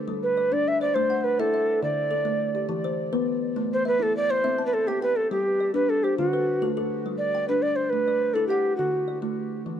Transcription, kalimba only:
0.00 0.22 A4 medium
0.08 0.37 G3 medium
0.37 0.80 D5 medium
0.52 0.80 D4 medium
0.81 0.94 C5 medium
0.96 1.24 A3 medium
0.96 1.39 C5 medium
1.10 1.53 F#5 medium
1.39 1.68 E4 medium
1.39 1.52 E5 medium
1.54 1.97 E5 medium
1.83 2.11 D3 medium
2.11 2.54 A4 medium
2.25 2.54 A3 medium
2.55 2.67 G4 medium
2.69 2.98 E3 medium
2.69 3.12 G4 medium
2.84 3.27 C5 medium
3.13 3.42 B3 medium
3.13 3.56 B4 medium
3.56 3.85 A3 medium
3.85 4.29 E5 medium
4.00 4.29 E4 medium
4.29 4.58 D5 medium
4.44 4.73 C4 medium
4.44 4.87 E5 medium
4.58 5.02 A5 medium
4.88 5.16 G4 medium
4.88 5.01 G5 medium
5.02 5.45 G5 medium
5.31 5.60 G3 medium
5.60 6.03 D5 medium
5.74 6.03 D4 medium
6.04 6.33 C5 medium
6.18 6.47 D3 medium
6.18 6.61 F#4 medium
6.33 6.76 B4 medium
6.62 6.91 A3 medium
6.62 6.76 A4 medium
6.77 7.20 A4 medium
7.06 7.34 G3 medium
7.35 7.78 G5 medium
7.49 7.78 D4 medium
7.93 8.21 A3 medium
8.08 8.51 D5 medium
8.35 8.65 E4 medium
8.35 8.79 A4 medium
8.50 8.94 F#5 medium
8.79 9.08 D3 medium
9.08 9.52 D5 medium
9.22 9.52 A3 medium
9.66 9.79 E3 medium

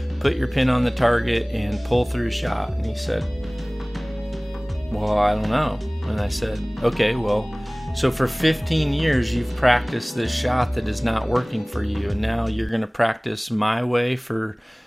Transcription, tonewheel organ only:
0.00 0.22 A3 medium
0.00 0.20 C#4 medium
0.00 0.21 D4 medium
0.00 0.21 F#4 medium
0.21 1.69 D4 medium
0.21 1.67 B4 medium
0.26 1.71 A3 loud
0.26 1.70 F#4 medium
1.69 2.80 D4 medium
1.69 2.79 D5 medium
1.75 2.83 A3 medium
1.75 2.82 F#4 medium
2.83 3.18 A3 medium
2.83 3.17 D4 medium
2.83 3.18 F#4 medium
3.17 4.63 G#3 medium
3.17 4.65 B3 medium
3.23 4.66 D#4 medium
3.23 4.68 G#4 loud
4.66 5.76 A#3 medium
4.66 5.77 B3 medium
4.72 5.80 G#3 medium
4.72 5.79 D#4 medium
5.79 6.13 A#3 medium
5.79 6.14 B3 medium
5.79 6.15 D#4 medium
5.84 6.15 G#3 medium
6.14 7.60 A#3 loud
6.14 7.62 B3 medium
6.20 7.65 G#3 loud
6.20 7.63 D#4 medium
7.63 8.72 A#3 medium
7.63 8.74 B3 medium
7.68 8.75 D#3 medium
7.68 8.76 G#3 medium
8.76 9.10 A#3 medium
8.76 9.10 B3 medium
8.76 9.11 D#4 medium
8.80 9.12 G#3 medium
9.11 10.57 B3 medium
9.11 10.58 D4 medium
9.16 10.61 A3 loud
9.16 10.60 F#4 medium
10.58 11.70 D4 medium
10.58 11.68 B4 medium
10.64 11.72 A3 medium
10.64 11.71 F#4 medium
11.72 12.08 A3 medium
11.72 12.06 C#4 medium
11.72 12.06 D4 medium
11.72 12.07 F#4 medium

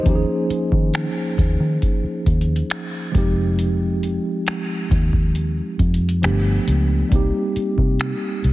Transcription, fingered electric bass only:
0.06 0.23 D#2 medium
0.50 muted fingered electric bass stroke soft
0.72 1.06 D#3 loud
1.38 1.55 D#2 medium
1.60 1.77 D#3 medium
2.04 muted fingered electric bass stroke soft
2.26 2.61 D#2 medium
3.15 4.17 F1 medium
4.91 5.59 D#2 medium
5.79 6.25 F2 medium
6.23 6.58 G1 medium
6.68 7.02 C#2 medium
7.12 7.29 C2 loud
7.56 muted fingered electric bass stroke soft
7.78 8.12 C3 medium
8.44 8.52 C2 medium

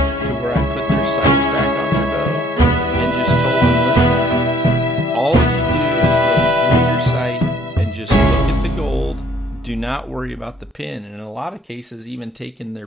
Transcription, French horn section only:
0.00 2.56 G#3 medium
0.00 2.55 E4 loud
2.61 5.18 G3 loud
2.61 5.18 E4 loud
5.35 7.76 G3 loud
5.35 7.76 E4 loud
8.12 8.42 G#3 loud
8.12 8.42 E4 loud

